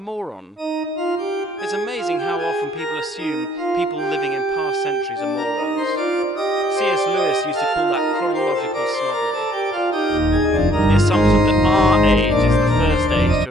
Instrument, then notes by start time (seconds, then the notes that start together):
pipe organ
0.58 D#4
0.97 F4
1.18 G4
1.58 G#4
1.99 F4
2.19 G4
2.39 G#4
2.78 A#4
3.19 D#4
3.58 F4
3.98 G4
5.18 D4
5.38 A#4
5.57 D#4
5.77 C5
5.97 F4 D5
6.37 G4 D#5
6.76 C5
6.96 D5
7.16 D#5
7.55 A4 F5
7.75 F4
7.94 D#4 A#4
8.14 F4
8.34 G4 C5
8.54 A4
8.74 A#4 D5
8.93 C5
9.13 A#4
9.33 A4
9.53 G4
9.73 F4
9.92 D#4 G4
10.12 D#1 D#2
10.32 G#4
10.52 F1 F2 D4
10.73 G1 G2 D#4 A#4
10.92 F4
11.11 G#1 G#2 D#4 C5
11.50 F1 F2
11.70 G1 G2
11.90 G#1 G#2
12.30 A#1 A#2 D4 D5
12.50 C5
12.69 D#1 D#2 A#4
12.89 C5
13.09 F1 F2 D5
13.29 D#5